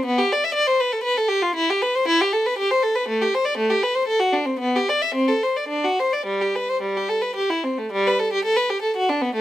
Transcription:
\new Staff \with { instrumentName = "Violin" } { \time 3/4 \key g \mixolydian \tempo 4 = 116 b16 g'16 d''16 e''16 d''16 c''16 b'16 a'16 b'16 a'16 g'16 f'16 | \key g \major e'16 g'16 b'16 c''16 e'16 g'16 a'16 b'16 g'16 c''16 a'16 b'16 | a16 g'16 c''16 d''16 a16 g'16 b'16 c''16 a'16 fis'16 d'16 c'16 | b16 g'16 d''16 e''16 c'16 a'16 c''16 d''16 d'16 fis'16 c''16 d''16 |
g16 g'16 b'16 c''16 g16 g'16 a'16 b'16 g'16 e'16 c'16 a16 | g16 b'16 a'16 g'16 a'16 b'16 g'16 a'16 fis'16 d'16 b16 a16 | }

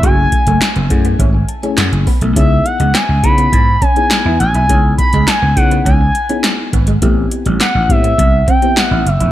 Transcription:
<<
  \new Staff \with { instrumentName = "Analog synth lead" } { \time 4/4 \key cis \minor \tempo 4 = 103 gis''4. r2 r8 | e''8 fis''8 gis''8 b''4 gis''4 gis''8~ | gis''8 b''8 gis''8 fis''8 gis''4. r8 | r4 fis''8 e''4 g''8 fis''8 e''8 | }
  \new Staff \with { instrumentName = "FM electric piano" } { \time 4/4 \key cis \minor << { r4. fis''8 e''16 gis''16 a''8 fis''16 gis''16 b''8 | r1 | r1 | r1 | } \\ { <a cis' e' gis'>4 r8 <a cis' e' gis'>8. r8 <a cis' e' gis'>8. r8 | <b dis' e' gis'>4 r8 <b dis' e' gis'>8. r8 <b dis' e' gis'>8. r8 | <b dis' e' gis'>4 r8 <b dis' e' gis'>8. r8 <b dis' e' gis'>8. r8 | <b c' e' g'>4 r8 <b c' e' g'>8. r8 <b c' e' g'>8. r8 | } >> }
  \new Staff \with { instrumentName = "Clean electric guitar" } { \time 4/4 \key cis \minor fis'16 r8 a16 r16 b16 r16 b16 cis'16 r8 cis'16 r8 b16 a16 | cis'16 r8 gis16 b16 r8 b16 r8 cis'16 cis'16 r16 e'16 r16 e'16 | cis'16 r8 gis16 r16 b16 r16 b16 cis'16 r8 cis'16 r8 b16 gis16 | a16 r8 g16 b16 r8 b16 r8 c'16 c'16 r16 e'16 r16 e'16 | }
  \new Staff \with { instrumentName = "Slap bass" } { \clef bass \time 4/4 \key cis \minor fis,,8 r16 fis,,16 r16 fis,,16 fis,8 gis,,8 r8 fis,16 fis,,16 r16 b,,16 | cis,8 r16 cis,16 r16 cis,16 cis8 gis,8 r8. e,16 a,,16 b,,16 | cis,8 r16 cis,16 r16 cis,16 cis8 cis,8 r4 gis,,8 | a,,8 r16 a,,16 r16 a,,16 a,8 c,8 r8. a,,16 fis,,16 e,,16 | }
  \new DrumStaff \with { instrumentName = "Drums" } \drummode { \time 4/4 <hh bd>8 <hh bd>16 hh16 <hc hh sn>16 hh16 <hh bd>16 hh16 <hh bd>8 hh16 hh16 <hc hh sn>16 hh16 <hho bd>16 hh16 | <hh bd>8 hh16 hh16 <hc hh sn>8 <hh bd>16 hh16 <hh bd>8 <hh bd>16 hh16 <hc hh sn>8 hh16 hh16 | <hh bd>8 <hh bd>16 hh16 <hc hh sn>8 <hh bd>16 hh16 <hh bd>8 hh16 hh16 <hc hh sn>8 <hh bd>16 hh16 | <hh bd>8 hh16 hh16 <hc hh sn>8 <hh bd>16 hh16 <hh bd>8 <hh bd>16 hh16 <hc hh sn>8 hh16 hh16 | }
>>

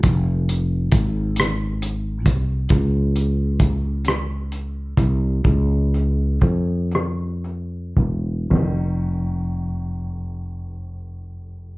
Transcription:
<<
  \new Staff \with { instrumentName = "Fretless electric bass" } { \clef bass \time 6/8 \key des \lydian \tempo 4. = 42 f,,4 aes,,4. c,8 | des,2~ des,8 c,8 | des,4 f,4. e,,8 | f,,2. | }
  \new DrumStaff \with { instrumentName = "Drums" } \drummode { \time 6/8 <hh bd>8 hh8 <hh bd>8 <hh ss>8 hh8 <hh bd>8 | <hh bd>8 hh8 <hh bd>8 <hh ss>8 hh8 <hh bd>8 | <hh bd>8 hh8 <hh bd>8 <hh ss>8 hh8 <hh bd>8 | <bd rb sn>4. r4. | }
>>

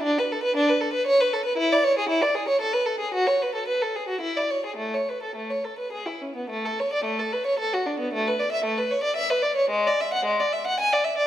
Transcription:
\new Staff \with { instrumentName = "Violin" } { \time 3/4 \key a \major \tempo 4 = 113 d'16 b'16 a'16 b'16 d'16 b'16 a'16 b'16 cis''16 b'16 a'16 b'16 | e'16 d''16 cis''16 gis'16 e'16 d''16 gis'16 cis''16 a'16 b'16 a'16 gis'16 | fis'16 cis''16 b'16 a'16 b'16 a'16 gis'16 fis'16 e'16 d''16 cis''16 gis'16 | a16 cis''16 b'16 a'16 a16 cis''16 a'16 b'16 gis'16 e'16 cis'16 b16 |
a16 a'16 cis''16 d''16 a16 a'16 b'16 cis''16 a'16 fis'16 d'16 b16 | a16 b'16 d''16 e''16 a16 b'16 cis''16 d''16 e''16 b'16 d''16 cis''16 | gis16 d''16 e''16 fis''16 gis16 d''16 e''16 fis''16 gis''16 d''16 e''16 d''16 | }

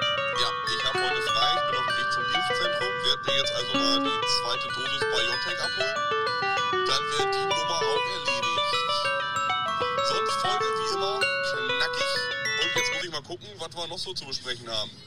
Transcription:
<<
  \new Staff \with { instrumentName = "Glockenspiel" } { \time 6/8 \key g \lydian \tempo 4. = 64 r8 cis'''8 a'''8 fis'''8 d'''4 | g'''2 r4 | d'''4. fis'''8 g'''8 a'''8 | fis'''8 d'''8 fis'''8 d'''4 r8 |
b''4. d'''8 e'''8 g'''8 | e'''8 cis'''8 e'''8 cis'''4 r8 | fis'''4. a'''8 b'''8 cis''''8 | }
  \new Staff \with { instrumentName = "Clean electric guitar" } { \time 6/8 \key g \lydian d''16 cis''16 b'8 a'16 b'16 fis'16 a'16 cis''16 fis''16 d''16 b'16 | d''8 b'16 fis''16 b'16 d''16 b'8 r16 cis''16 d''16 b'16 | cis'8 a'16 b'8 cis''16 b'16 cis''16 a'16 cis''16 b'16 cis''16 | b'16 e''16 d''16 a'16 b'16 g'16 b'16 fis'16 a'8 g'8 |
d''8 a'16 b'8 cis''16 b'16 d''16 b'16 d''16 cis''16 d''16 | cis''16 fis''16 e''16 b'16 cis''16 a'16 cis''16 fis'16 a'8 g'8 | cis''8 a'16 b'8 cis''16 b'16 cis''16 a'16 cis''16 b'16 cis''16 | }
>>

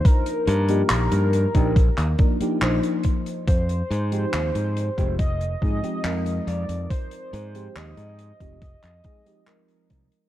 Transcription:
<<
  \new Staff \with { instrumentName = "Soft synth lead" } { \time 4/4 \key f \dorian \tempo 4 = 70 bes'4 bes'2 r4 | c''2 ees''4. d''8 | c''4 ees''4 ees''4. r8 | }
  \new Staff \with { instrumentName = "FM electric piano" } { \time 4/4 \key f \dorian <f bes d' ees' c''>8. <f bes d' ees' g'>4 <f bes d' ees' g'>16 r8 <f bes d' ees' bes'>16 <f bes d' ees' g'>16 <f bes d' ees' c''>4 | r8. <f aes c' ees' g'>4 <f aes c' ees' g'>16 r8 <f aes c' ees' aes'>16 <f aes c' ees' g'>16 <f aes c' ees' bes'>4~ | <f aes c' ees' bes'>8. <f aes c' ees' g'>4 <f aes c' ees' g'>16 r8 <f aes c' ees' aes'>16 <f aes c' ees' g'>16 <f aes c' ees' bes'>4 | }
  \new Staff \with { instrumentName = "Fingered electric bass" } { \clef bass \time 4/4 \key f \dorian r8 g,8 bes,,16 g,8 bes,,8 ees,16 r8 bes,,16 r8. | f,8 aes,8 ees,16 aes,8 f,,8. aes,16 r16 f,8 f,16 f,16 | r8 aes,8 ees,16 aes,8 f,,8 f,16 r4 c,16 r16 | }
  \new DrumStaff \with { instrumentName = "Drums" } \drummode { \time 4/4 <hh bd>16 hh16 hh16 hh16 <hc hh>16 hh16 hh16 <hh bd>16 <hh bd>16 <hc hh>16 <hh bd>16 hh16 <hc hh>16 hh16 <hh bd>16 hh16 | <hh bd>16 hh16 hh16 hh16 <hc hh>16 hh16 hh16 <hh bd>16 <hh bd>16 hh16 <hh bd>16 hh16 <hc hh>16 hh16 hh16 hh16 | <hh bd>16 hh16 hh16 hh16 <hc hh>16 hh16 hh16 <hh bd>16 <hh bd>16 <hc hh>16 <hh bd>16 hh16 <hc hh>16 hh16 <hh bd>16 hh16 | }
>>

